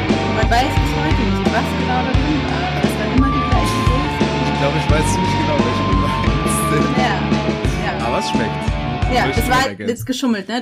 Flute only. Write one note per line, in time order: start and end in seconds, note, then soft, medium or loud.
0.10 1.09 G5 medium
3.20 3.58 D6 loud
3.57 4.06 C6 loud
4.05 4.90 A5 loud
4.93 5.62 A#5 loud
5.61 6.29 C6 medium
6.27 7.30 D6 loud
8.01 8.64 A5 loud
9.02 9.66 F#5 loud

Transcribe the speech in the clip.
Man weiß bis heute nicht, was genau da drin war, aber es war immer die gleiche Soße. Ich glaube, ich weiß ziemlich genau, welche du meinst. Ja, ja. Aber es schmeckt. mu- ja, es war jetzt geschummelt, ne?